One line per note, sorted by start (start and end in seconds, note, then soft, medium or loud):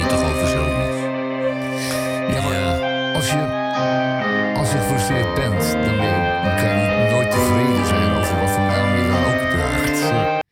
0.00 3.52 C3 soft
0.00 3.71 C4 soft
0.00 3.71 D#4 soft
0.00 3.72 G4 soft
0.04 3.52 C3 soft
0.04 0.14 C5 medium
0.04 0.87 D#5 medium
0.12 0.22 D5 medium
0.21 0.30 C5 medium
0.29 0.39 D5 medium
0.38 0.48 C5 soft
0.46 0.56 D5 medium
0.54 0.64 C5 medium
0.63 0.73 D5 soft
0.71 0.81 C5 medium
0.80 0.90 D5 soft
0.88 0.99 C5 soft
0.97 1.46 C5 medium
0.97 1.07 D5 soft
1.05 1.16 C5 medium
1.14 1.24 D5 medium
1.22 1.32 C5 medium
1.30 1.40 D5 soft
1.38 1.49 C5 medium
1.45 1.90 D5 medium
1.45 1.58 D5 soft
1.56 1.65 C5 medium
1.64 1.74 D5 soft
1.72 1.82 C5 soft
1.80 1.90 D5 soft
1.88 1.98 C5 medium
1.88 2.38 D#5 medium
1.97 2.07 D5 medium
2.06 2.15 C5 medium
2.14 2.24 D5 soft
2.22 2.31 C5 medium
2.30 2.40 D5 soft
2.36 3.29 C5 medium
2.36 2.84 F5 medium
2.83 3.31 G5 medium
3.29 3.76 D#5 medium
3.29 3.38 G5 medium
3.53 3.77 G#5 medium
3.73 4.22 C3 medium
3.73 4.17 C3 medium
3.73 7.28 D#4 soft
3.73 7.29 G4 soft
3.73 4.23 G5 medium
4.21 4.65 G#2 medium
4.21 4.62 G#2 medium
4.21 4.45 D#5 medium
4.44 4.65 F5 medium
4.65 5.10 G2 medium
4.65 5.07 G2 soft
4.65 5.11 G5 medium
5.10 5.54 F2 medium
5.10 5.52 F2 soft
5.10 5.54 D#5 medium
5.55 5.99 D#2 medium
5.55 5.96 D#2 medium
5.55 6.45 C5 medium
5.55 6.01 F5 medium
5.99 6.43 F2 medium
5.99 6.40 F2 soft
5.99 6.66 G5 medium
6.44 6.88 G2 medium
6.44 6.85 G2 soft
6.44 7.33 D#5 medium
6.66 6.91 F5 medium
6.89 7.35 G#2 medium
6.89 7.30 G#2 soft
6.89 7.36 D#5 medium
7.31 7.75 B2 medium
7.31 7.78 B2 medium
7.31 9.07 F4 soft
7.31 9.08 G4 soft
7.31 7.80 B4 medium
7.31 8.26 D5 medium
7.79 8.23 G#2 medium
7.79 8.20 G#2 medium
7.79 8.25 G4 medium
8.23 8.64 G2 soft
8.23 8.70 G2 medium
8.23 9.15 D5 medium
8.23 8.70 G5 medium
8.68 9.13 B2 medium
8.68 9.09 B2 medium
8.68 9.15 F5 medium
9.10 9.53 C3 medium
9.10 9.56 C3 medium
9.10 10.41 D#4 soft
9.10 10.41 G4 soft
9.10 10.41 C5 medium
9.10 9.58 D#5 medium
9.57 9.97 D3 medium
9.57 10.04 D3 medium
9.57 10.04 F5 medium
10.01 10.41 D#3 medium
10.01 10.41 G5 medium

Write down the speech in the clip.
je toch over zoiets. Hmm. Ja, maar Ja. als je, als je gefrustreerd bent, dan ben je, kan je nu nooit tevreden zijn over wat voor naam je dan ook draagt. Hm.